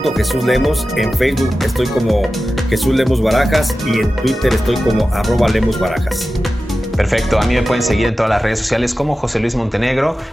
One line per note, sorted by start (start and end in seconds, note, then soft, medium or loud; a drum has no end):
0.00 1.12 F#3 medium
0.00 1.11 D#4 medium
0.00 1.12 D#4 medium
0.00 1.11 A#4 medium
0.00 1.12 D#5 loud
0.00 1.11 F5 medium
0.00 1.11 F#5 medium
0.06 0.15 A#4 medium
0.06 closed hi-hat medium
0.06 shaker soft
0.16 0.27 A#1 loud
0.16 0.29 F3 medium
0.16 kick loud
0.16 closed hi-hat soft
0.16 shaker medium
0.31 0.36 A#4 medium
0.31 cross-stick medium
0.31 shaker soft
0.40 0.53 G#3 medium
0.40 shaker medium
0.55 0.62 D#1 loud
0.55 0.64 A#3 medium
0.55 closed hi-hat medium
0.55 shaker soft
0.64 0.77 G#4 loud
0.64 kick loud
0.64 cross-stick medium
0.64 closed hi-hat soft
0.64 shaker medium
0.79 0.88 A#3 loud
0.79 shaker soft
0.89 1.02 A#4 medium
0.89 mid tom medium
0.89 shaker loud
1.03 1.12 F4 medium
1.03 closed hi-hat medium
1.03 shaker soft
1.12 1.38 A#1 loud
1.12 3.04 A#3 medium
1.12 3.04 F4 medium
1.12 4.96 C5 medium
1.12 3.04 C#5 medium
1.12 kick loud
1.12 closed hi-hat soft
1.12 muted conga medium
1.12 shaker medium
1.27 high conga loud
1.27 shaker soft
1.37 1.69 F2 loud
1.37 1.50 A#3 medium
1.37 1.45 A#3 medium
1.37 1.50 G#4 medium
1.37 1.50 C#5 medium
1.37 open hi-hat medium
1.37 shaker medium
1.51 1.60 G#3 loud
1.51 closed hi-hat medium
1.51 mid tom medium
1.51 muted conga soft
1.51 low conga loud
1.51 shaker soft
1.61 1.74 A#3 medium
1.61 kick loud
1.61 clap loud
1.61 closed hi-hat soft
1.61 shaker medium
1.76 1.83 C#2 loud
1.76 cross-stick medium
1.76 shaker soft
1.85 1.98 A#3 loud
1.85 1.98 G#4 medium
1.85 1.98 C#5 loud
1.85 open hi-hat medium
1.85 muted conga soft
1.85 low conga medium
1.85 shaker medium
2.00 2.09 A#4 medium
2.00 closed hi-hat medium
2.00 shaker soft
2.09 2.23 F3 medium
2.09 kick loud
2.09 closed hi-hat soft
2.09 shaker medium
2.24 2.29 A#4 medium
2.24 cross-stick medium
2.24 high conga loud
2.24 shaker soft
2.34 2.42 A#4 medium
2.34 mid tom medium
2.34 open hi-hat medium
2.34 muted conga soft
2.34 high conga medium
2.34 shaker medium
2.48 2.55 A#1 loud
2.48 2.57 F3 medium
2.48 closed hi-hat medium
2.48 low conga medium
2.48 shaker soft
2.58 2.71 A#3 medium
2.58 kick loud
2.58 cross-stick medium
2.58 clap loud
2.58 closed hi-hat soft
2.58 shaker medium
2.72 2.81 D#4 medium
2.72 muted conga soft
2.72 shaker soft
2.82 2.93 A#1 medium
2.82 2.95 C#4 loud
2.82 open hi-hat medium
2.82 high conga loud
2.82 shaker medium
2.97 3.05 A#4 medium
2.97 closed hi-hat medium
2.97 shaker soft
3.06 4.98 G#3 medium
3.06 4.98 D#4 medium
3.06 6.90 A#4 medium
3.06 kick loud
3.06 closed hi-hat soft
3.06 muted conga medium
3.06 shaker medium
3.21 high conga loud
3.21 shaker soft
3.30 3.63 G#1 loud
3.30 3.44 G#3 medium
3.30 3.38 A#3 medium
3.30 3.44 F#4 medium
3.30 3.44 C5 medium
3.30 open hi-hat medium
3.30 shaker medium
3.45 3.54 G#3 loud
3.45 closed hi-hat medium
3.45 mid tom medium
3.45 muted conga soft
3.45 low conga loud
3.45 shaker soft
3.55 kick loud
3.55 clap loud
3.55 closed hi-hat soft
3.55 shaker medium
3.69 3.76 C2 loud
3.69 cross-stick medium
3.69 shaker soft
3.79 4.99 G#3 loud
3.79 4.99 F#4 medium
3.79 4.99 D#5 loud
3.79 open hi-hat medium
3.79 muted conga soft
3.79 low conga medium
3.79 shaker medium
3.93 4.02 A#4 medium
3.93 closed hi-hat medium
3.93 shaker soft
4.03 4.14 D#1 loud
4.03 4.16 F3 medium
4.03 kick loud
4.03 closed hi-hat soft
4.03 shaker soft
4.18 4.23 A#4 medium
4.18 cross-stick medium
4.18 shaker soft
4.27 4.35 A#4 medium
4.27 open hi-hat medium
4.27 muted conga soft
4.27 high conga loud
4.27 shaker medium
4.42 4.49 G#1 loud
4.42 4.51 F3 medium
4.42 closed hi-hat medium
4.42 shaker soft
4.52 4.65 A#3 medium
4.52 kick loud
4.52 cross-stick medium
4.52 clap loud
4.52 closed hi-hat soft
4.52 shaker medium
4.66 4.75 D#4 medium
4.66 clap soft
4.66 muted conga soft
4.66 high conga medium
4.66 shaker soft
4.76 4.89 C4 loud
4.76 mid tom medium
4.76 open hi-hat medium
4.76 high conga medium
4.76 shaker medium
4.90 4.99 A#4 medium
4.90 closed hi-hat medium
4.90 high conga medium
4.90 shaker soft
5.00 5.26 F#1 loud
5.00 6.92 F4 medium
5.00 6.92 F#4 medium
5.00 kick loud
5.00 closed hi-hat soft
5.00 muted conga medium
5.00 shaker soft
5.14 high conga medium
5.14 shaker soft
5.24 5.57 C#2 medium
5.24 5.37 F#3 medium
5.24 5.32 A#3 medium
5.24 5.37 F4 medium
5.24 5.37 A#4 medium
5.24 open hi-hat medium
5.24 shaker medium
5.38 5.47 G#3 loud
5.38 closed hi-hat medium
5.38 mid tom medium
5.38 muted conga soft
5.38 low conga medium
5.38 shaker soft
5.48 kick loud
5.48 clap loud
5.48 closed hi-hat soft
5.48 shaker soft
5.63 5.70 A#1 loud
5.63 cross-stick medium
5.63 shaker soft
5.72 5.85 F#3 loud
5.72 5.85 F4 medium
5.72 5.85 A#4 loud
5.72 open hi-hat medium
5.72 muted conga medium
5.72 low conga medium
5.72 shaker medium
5.87 5.96 A#4 medium
5.87 closed hi-hat medium
5.87 shaker soft
5.97 6.10 F3 medium
5.97 kick loud
5.97 closed hi-hat soft
5.97 shaker soft
6.11 6.17 A#4 medium
6.11 cross-stick medium
6.11 high conga loud
6.11 shaker soft
6.21 6.29 A#4 medium
6.21 mid tom medium
6.21 open hi-hat medium
6.21 muted conga soft
6.21 high conga medium
6.21 shaker medium
6.35 6.43 F#1 loud
6.35 6.44 F3 medium
6.35 closed hi-hat medium
6.35 low conga medium
6.35 shaker soft
6.45 6.58 A#3 medium
6.45 kick loud
6.45 cross-stick medium
6.45 clap loud
6.45 closed hi-hat soft
6.45 shaker soft
6.59 6.68 D#4 medium
6.59 muted conga medium
6.59 shaker soft
6.69 6.80 F#1 medium
6.69 6.82 C#4 loud
6.69 open hi-hat medium
6.69 high conga loud
6.69 shaker medium
6.83 6.92 A#4 medium
6.83 closed hi-hat medium
6.83 shaker soft
6.93 8.10 D#4 medium
6.93 8.10 F#4 medium
6.93 8.10 A#4 medium
6.93 8.10 F5 medium
6.93 kick loud
6.93 closed hi-hat soft
6.93 muted conga medium
6.93 shaker medium
7.07 high conga medium
7.07 shaker soft
7.17 7.50 D#1 loud
7.17 7.31 F#3 medium
7.17 7.25 A#3 medium
7.17 7.31 D#4 medium
7.17 7.31 C#5 medium
7.17 open hi-hat medium
7.17 shaker medium
7.31 7.41 G#3 loud
7.31 kick medium
7.31 closed hi-hat medium
7.31 mid tom medium
7.31 muted conga soft
7.31 low conga loud
7.31 shaker soft
7.42 7.55 A#3 medium
7.42 kick loud
7.42 clap loud
7.42 closed hi-hat soft
7.42 shaker soft
7.56 7.64 F#1 loud
7.56 cross-stick medium
7.56 shaker soft
7.66 8.10 F#3 loud
7.66 8.10 D#4 medium
7.66 8.10 D#5 loud
7.66 cross-stick medium
7.66 open hi-hat loud
7.66 muted conga medium
7.66 low conga loud
7.66 shaker medium
7.80 7.89 A#4 medium
7.80 closed hi-hat medium
7.80 shaker soft
7.90 8.01 A#1 loud
7.90 8.03 F3 medium
7.90 kick loud
7.90 closed hi-hat soft
7.90 shaker medium
8.05 8.10 A#4 medium
8.05 cross-stick medium
8.05 shaker soft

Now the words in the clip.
Jesús Lemos, en Facebook estoy como Jesús Lemos Barajas y en Twitter estoy como arroba Lemos Barajas. Perfecto, a mí me pueden seguir en todas las redes sociales como José Luis Montenegro,